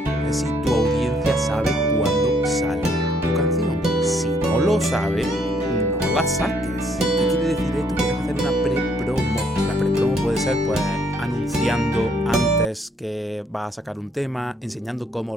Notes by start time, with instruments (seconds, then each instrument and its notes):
Already playing: mandolin D4 G5, steel-string acoustic guitar A4
0.05 fretless electric bass D2, nylon-string guitar D3 E3 A3 D4 F#4, mandolin A3
0.45 mandolin E4
0.64 fretless electric bass D2, nylon-string guitar A3 D4 F#4, steel-string acoustic guitar B4
0.84 nylon-string guitar D3 E3 A3 D4 F#4, mandolin A4
1.05 nylon-string guitar A3 D4 F#4
1.24 fretless electric bass D2, nylon-string guitar E3 A3 D4 F#4, mandolin E4, steel-string acoustic guitar C#5
1.43 nylon-string guitar A3 D4 F#4
1.64 fretless electric bass D2, steel-string acoustic guitar D5, mandolin F#5
1.84 nylon-string guitar A3 D4 F#4
2.03 nylon-string guitar E3 A3 D4 F#4, mandolin E4, steel-string acoustic guitar B4
2.23 nylon-string guitar A3 D4 F#4
2.43 nylon-string guitar D3 E3 A3 D4 F#4, mandolin F#5
2.82 fretless electric bass E2, nylon-string guitar E3 B3 D4 G4, mandolin G3, steel-string acoustic guitar A4
3.22 fretless electric bass E2, nylon-string guitar E3 B3 D4 G4, mandolin G3
3.62 mandolin D4
3.82 fretless electric bass E2, nylon-string guitar B3 D4 G4, steel-string acoustic guitar B4
4.02 nylon-string guitar E3 B3 D4 G4, mandolin B4
4.21 nylon-string guitar B3 D4 G4
4.41 fretless electric bass E2, nylon-string guitar E3 B3 D4 G4, mandolin D4, steel-string acoustic guitar C#5
4.61 nylon-string guitar B3 D4 G4
4.81 steel-string acoustic guitar D5, mandolin E5
5.00 nylon-string guitar B3 D4 G4
5.20 fretless electric bass B1, nylon-string guitar E3 B3 D4 G4, mandolin D4, steel-string acoustic guitar B4
5.40 nylon-string guitar B3 D4 G4
5.60 nylon-string guitar E3 B3 D4 G4, mandolin E5
5.82 steel-string acoustic guitar A4
5.99 fretless electric bass F#1, nylon-string guitar E3 B3 D4 G4, steel-string acoustic guitar A4, mandolin B4
6.39 fretless electric bass B1, nylon-string guitar B2 F#3 A3 D4 F#4, mandolin A3
6.78 mandolin D4
6.98 fretless electric bass B1, nylon-string guitar A3 D4 F#4, steel-string acoustic guitar B4
7.17 nylon-string guitar B2 F#3 A3 D4 F#4, mandolin A4
7.57 fretless electric bass B1, nylon-string guitar F#3 A3 D4 F#4, mandolin D4
7.76 nylon-string guitar A3 D4 F#4
7.97 fretless electric bass B1, steel-string acoustic guitar B4, mandolin F#5
8.16 nylon-string guitar A3 D4 F#4
8.36 nylon-string guitar F#3 A3 D4 F#4, mandolin D4, steel-string acoustic guitar B4
8.55 nylon-string guitar A3 D4 F#4
8.76 nylon-string guitar B2 F#3 A3 D4 F#4, mandolin F#5
9.16 fretless electric bass D2, nylon-string guitar F#3 A3 D4 F#4, mandolin A4, steel-string acoustic guitar A4
9.37 steel-string acoustic guitar B4
9.55 fretless electric bass G1, nylon-string guitar G2 D3 G3 A#3 D4 G4, mandolin G3, steel-string acoustic guitar A4
9.94 mandolin D4, steel-string acoustic guitar G4
10.14 fretless electric bass G1, nylon-string guitar G3 A#3 D4 G4, steel-string acoustic guitar A#4
10.34 nylon-string guitar G2 D3 G3 A#3 D4 G4, steel-string acoustic guitar A4
10.73 fretless electric bass G1, nylon-string guitar G3 A#3 D4 G4, mandolin D4, steel-string acoustic guitar A#4
10.93 nylon-string guitar G3 A#3 D4 G4
11.13 mandolin G5
11.33 nylon-string guitar G3 A#3 D4 G4
11.53 fretless electric bass D2, nylon-string guitar G3 A#3 D4 G4, mandolin D4, steel-string acoustic guitar A#4
11.72 nylon-string guitar G3 A#3 D4 G4
11.92 nylon-string guitar G2 D3 G3 A#3 D4 G4, mandolin G5
12.32 fretless electric bass A1, nylon-string guitar G3 A#3 D4 G4, mandolin A#4, steel-string acoustic guitar D5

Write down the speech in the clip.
es si tu audiencia sabe cuándo sale tu canción. Si no lo sabe, no la saques. ¿Qué quiere decir esto? Tienes que hacer una pre-promo. La pre-promo puede ser pues anunciando antes que vas a sacar un tema, enseñando cómo